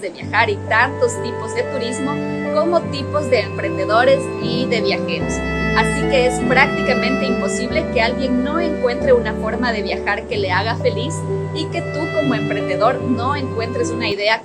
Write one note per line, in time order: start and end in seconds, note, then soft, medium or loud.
0.20 2.81 G2 soft
0.20 1.63 D3 soft
0.20 2.86 A4 soft
0.68 1.57 B4 soft
0.68 1.43 D5 soft
1.15 1.88 G4 soft
1.61 2.84 G3 soft
1.61 2.29 D5 soft
1.61 2.47 E5 medium
2.05 2.69 D3 soft
2.45 2.85 D5 soft
2.45 2.85 D5 medium
2.84 5.16 G2 soft
2.84 4.05 E3 soft
2.84 5.22 G4 soft
2.84 5.17 C5 medium
3.24 3.87 C5 soft
3.63 4.26 E4 soft
4.03 4.43 A3 medium
4.03 4.65 C5 soft
4.42 5.04 E3 soft
4.42 4.82 G3 medium
4.81 5.20 F#3 soft
4.81 5.20 C5 soft
5.20 6.39 C2 medium
5.20 6.45 E3 medium
5.20 6.42 A4 medium
5.20 6.04 E5 medium
5.60 6.26 A3 soft
6.01 6.38 E4 soft
6.01 6.39 A4 soft
6.01 6.42 F#5 medium
6.42 7.67 C#2 soft
6.42 7.72 G3 medium
6.42 7.69 G4 soft
6.42 7.69 E5 medium
6.84 7.54 A3 soft
7.27 7.67 G4 soft
7.27 7.67 A4 soft
7.70 8.96 D2 soft
7.70 8.99 G3 soft
7.70 9.03 B4 soft
7.70 9.84 D5 medium
8.14 8.84 B3 soft
8.58 8.97 G4 soft
8.58 8.97 D5 soft
9.00 10.30 D2 soft
9.00 9.46 F#3 soft
9.00 10.12 A4 soft
9.44 9.91 G3 soft
9.44 10.16 A3 soft
9.88 10.35 A3 soft
9.88 10.30 F#4 soft
9.88 10.30 D5 soft
10.34 12.96 G2 soft
10.34 12.97 D3 soft
10.34 14.12 G4 soft
10.80 11.71 B4 soft
10.80 11.56 D5 soft
11.28 12.01 G4 soft
11.74 12.43 D5 soft
11.74 12.62 E5 medium
12.18 12.84 D3 soft
12.60 13.00 D5 soft
12.60 13.00 D5 medium
13.00 14.12 G2 soft
13.00 14.12 E3 soft
13.00 14.12 C5 medium
13.40 14.04 C5 soft
13.80 14.12 E4 soft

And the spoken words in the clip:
de viajar y tantos tipos de turismo como tipos de emprendedores y de viajeros. Así que es prácticamente imposible que alguien no encuentre una forma de viajar que le haga feliz y que tú como emprendedor no encuentres una idea